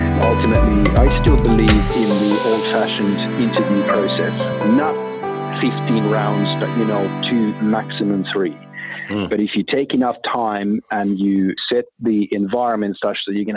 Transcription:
Already playing: 808-style bass E2, string section D3 G3 B3 E4, grand piano E3 D4 G4, upright piano G4
0.22 upright piano B4, closed hi-hat
0.44 closed hi-hat
0.55 808-style bass B1, upright piano D5, kick
0.76 808-style bass F1
0.85 808-style bass B1, cross-stick, closed hi-hat
0.96 808-style bass E1, kick
1.07 upright piano B4
1.27 808-style bass E1, upright piano A4, kick
1.38 closed hi-hat
1.45 upright piano G4, closed hi-hat
1.52 closed hi-hat
1.59 808-style bass G1, closed hi-hat
1.69 808-style bass D1, kick, cross-stick, clap, open hi-hat
1.90 string section C3 G3 A3 E4, upright piano A4, downlifter
2.10 upright piano C5
2.31 upright piano B4
2.52 upright piano A4
3.56 upright piano C5
3.88 upright piano D5
4.40 upright piano C5
4.61 upright piano B4
4.81 upright piano A4
5.23 string section D3 G3 B3 E4, upright piano G4

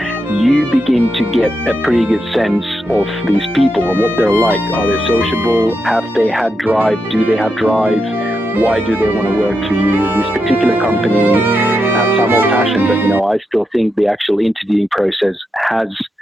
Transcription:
Already playing: cello D4
0.01 grand piano A#1, viola F4, violin D#5
0.16 grand piano A3
0.25 violin C5
0.32 grand piano F4
0.48 grand piano C5, violin D5
0.63 grand piano F4
0.72 violin C5
0.79 grand piano C4
0.94 grand piano A#1, viola D4, cello F4, violin A#4
1.11 grand piano A#3
1.26 grand piano D4 F4
1.42 grand piano D#2, viola A#3, cello G4, violin G5
1.58 grand piano A#3
1.67 violin D#5
1.74 grand piano D#4 G4
1.90 grand piano F2, viola A3, cello A4, violin C5
2.07 grand piano A3
2.23 grand piano F4
2.38 viola F4, grand piano C5
2.54 grand piano F4
2.63 viola D#4
2.70 grand piano C4
2.86 grand piano A#1, cello G4, violin A#4
3.02 grand piano F3
3.10 viola D4
3.18 grand piano F4
3.33 cello F4, grand piano D5, violin G5
3.49 grand piano F4
3.57 viola D4, violin F5
3.65 grand piano D4
3.81 grand piano A1, violin D#5
3.97 grand piano F3
4.04 viola F4
4.12 grand piano C4 F4
4.27 grand piano A#1, cello F4, violin C6
4.43 grand piano F3
4.49 viola D4, violin A#5
4.58 grand piano D4 F4
4.73 grand piano D#2, viola C4, cello G4, violin D#5
4.88 grand piano G3
4.97 viola D4
5.04 grand piano C4 D#4
5.19 grand piano F2, viola D#4, violin C6
5.36 grand piano F3
5.52 grand piano A3 D#4
5.68 grand piano A#2, viola D4, cello D4, violin A#5
5.84 grand piano A#3
6.01 grand piano F4
6.18 grand piano D5
6.35 grand piano F4
6.51 grand piano D4
6.66 grand piano A#2, viola D4, cello A#4, violin D5
6.78 grand piano F3, cello A4
6.91 grand piano D4
7.02 cello G4, grand piano A#4
7.14 grand piano A2, viola C4, cello F4
7.26 grand piano A3
7.37 grand piano C4, cello D#4
7.49 grand piano F4
7.60 grand piano A#2, viola A#3, cello D4, violin F5
7.72 grand piano F3
7.84 grand piano D4, cello F4
7.96 grand piano A#4
8.08 cello G4, grand piano F5
8.21 grand piano D5
8.32 grand piano A#4
8.44 grand piano F4
8.55 grand piano C2, viola A3, cello C5, violin D#5
8.67 grand piano G2, cello A#4
8.79 grand piano C4
8.91 grand piano G4, cello A4
9.02 grand piano B1, viola G3, cello G4, violin D5
9.14 grand piano B2
9.25 grand piano D4, cello F4
9.37 grand piano G4
9.48 grand piano C2, viola G3, cello D#4
9.61 grand piano G2
9.71 grand piano D#4, cello G4
9.85 grand piano C5
9.94 cello A4, grand piano G5
10.07 grand piano D#5
10.19 grand piano C5
10.30 grand piano G4
10.41 grand piano A2, viola F3, cello F4, violin F5
10.54 grand piano A3
10.65 grand piano D#4
10.76 grand piano C5
10.87 grand piano A#2, violin F5
10.99 grand piano F3
11.10 grand piano D4, cello C5
11.22 grand piano A#4
11.34 grand piano A#2, viola G3, cello A#4, violin D#5
11.45 grand piano A#3
11.57 grand piano C4, cello A4
11.69 grand piano G4
11.81 cello G4, grand piano D#5, violin D#5
11.92 grand piano C5
12.04 grand piano G4
12.17 grand piano D#4
12.28 grand piano A2, viola C4, cello A4, violin F5
12.41 grand piano A3, cello G4
12.52 grand piano C4
12.65 grand piano F4, cello F4
12.76 grand piano G2, cello D#4, violin A#5
12.88 grand piano D#3
13.01 grand piano A#3
13.13 grand piano G4

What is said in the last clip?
you begin to get a pretty good sense of these people and what they're like. Are they sociable? Have they had drive? Do they have drive? Why do they want to work for you? This particular company, perhaps I'm old fashioned, but you know, I still think the actual interviewing process has